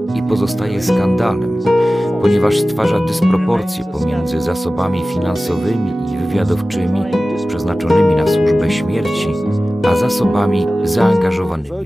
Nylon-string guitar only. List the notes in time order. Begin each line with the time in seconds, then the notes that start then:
0.88 B4
1.66 A#4
2.24 G#4
2.84 B4
3.22 C#5
7.13 B4
7.90 A#4
8.26 G#4
9.05 C#5
9.84 B4
11.00 A#4